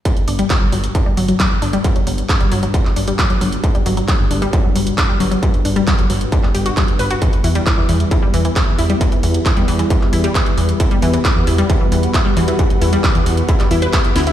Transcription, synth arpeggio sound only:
X:1
M:4/4
L:1/16
Q:1/4=134
K:G
V:1 name="Synth arpeggio sound" clef=bass
F, z D G, F, F, F, z D G, F, F, F, z D G, | F, F, F, z D G, F, F, F, z D G, F, F, F, z | D G, F, F, F, z D G, F, F, F, z D G, F, F, | F, z D G, F, F, F, z D G, G F G, z B F |
E, z E G, E, E, E, z E G, E, E, E, z E G, | E, E, E, z E G, E, E, E, z E G, E, E, E, z | E G, E, E, E, z E G, E, E, E, z E G, E, E, | E, z E G, E, E, E, z E G, E B E z E E |]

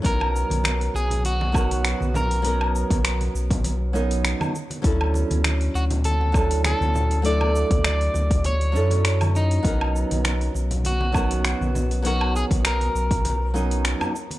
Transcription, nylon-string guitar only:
X:1
M:4/4
L:1/8
Q:"Swing 16ths" 1/4=100
K:B
V:1 name="Nylon-string guitar"
[F,B,CDA]4- [F,B,CDA] [F,B,CDA]3 | [F,B,CDA]4- [F,B,CDA] [F,B,CDA]2 z | [F,C=DE=A]4- [F,CDEA] [F,CDEA]3 | [F,=A,=DE=A]4- [F,A,DEA] [F,CDEA]3 |
[F,B,CDA]4- [F,B,CDA] [F,B,CDA]3 | [F,B,CDA]4- [F,B,CDA] [F,B,CDA]2 z |]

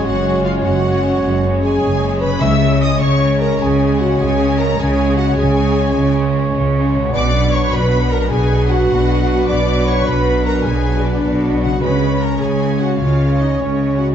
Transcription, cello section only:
X:1
M:12/8
L:1/8
Q:3/8=102
K:C#mix
V:1 name="Cello section" clef=bass
F,,3 F,,3 F,,3 F,,3 | C,3 C,3 C,3 C,3 | C,3 C,3 C,3 C,3 | B,,3 B,,3 B,,3 B,,3 |
B,,3 B,,3 B,,3 B,,3 | C,3 C,3 C,3 C,3 |]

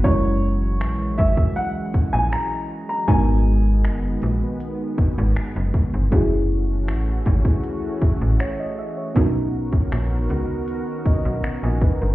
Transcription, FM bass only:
X:1
M:4/4
L:1/16
Q:1/4=79
K:F#mix
V:1 name="FM bass" clef=bass
F,,,4 A,,,2 G,,, z3 A,,, A,,, z4 | G,,,4 F,,,2 A,,, z3 G,,, G,,, F,,, F,,, z =G,,, | F,,,4 =A,,,2 G,,, z3 A,,, A,,, z4 | B,,,4 A,,,2 C,, z3 B,,, B,,, A,,, A,,, z =G,,, |]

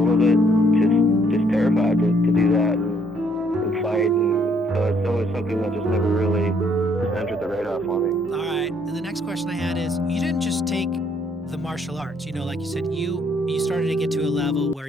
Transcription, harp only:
X:1
M:6/8
L:1/8
Q:3/8=50
K:Gm
V:1 name="Harp" clef=bass
[B,,,B,,F,B,D] D G, D F, D | [K:Gdor] [A,,,A,,] G, [CE] _A,, _A, [_E_A] | [G,,,G,,] B, [B,F] ^F,, ^F, [^C^F] | [A,,,A,,] C G, C E, C |
[F,,,F,,] C G, C C, C | G,, E, B, E, D B, |]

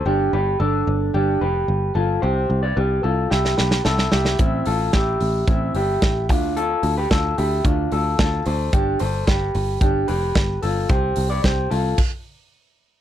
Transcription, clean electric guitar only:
X:1
M:4/4
L:1/16
Q:1/4=111
K:Gmix
V:1 name="Clean electric guitar"
[DG]2 [GB]2 [DA]4 [DG]2 [GB]4 [FA]2 | [Gc]3 [Bd] [GB]2 [FA]2 [EG]2 [GB]2 [EA]2 [EG]2 | [CE]2 [FA]2 [EG]4 [CE]2 [EG]4 [DF]2 | [FA]3 [GB] [FA]2 [EG]2 [DF]2 [FA]2 [FA]2 [Ac]2 |
[DG]2 [Ac]2 [GB]4 [DG]2 [GB]4 [FA]2 | [Gc]3 [Bd] [Gc]2 [FA]2 z8 |]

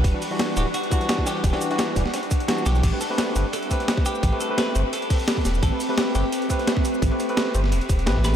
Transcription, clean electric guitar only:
X:1
M:4/4
L:1/8
Q:"Swing 16ths" 1/4=172
K:Ador
V:1 name="Clean electric guitar"
B3 G F3 G- | G4- G z2 G- | G A2 z A2 z G- | G A B2 A4 |
A3 G2 z3 | z6 z B |]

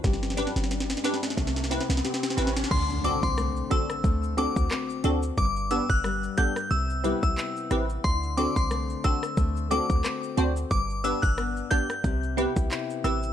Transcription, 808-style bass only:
X:1
M:4/4
L:1/16
Q:"Swing 16ths" 1/4=90
K:Dmix
V:1 name="808-style bass" clef=bass
G,,,3 G,,,3 z2 C,,3 C,, z2 A,,,2 | D,,3 C,,3 z2 D,,3 D,, z2 D,,2 | G,,,3 G,,,3 z2 C,,3 C,, z2 A,,,2 | D,,3 C,,3 z2 D,,3 D,, z2 D,,2 |
G,,,3 G,,,3 z2 C,,3 C,, z2 A,,,2 |]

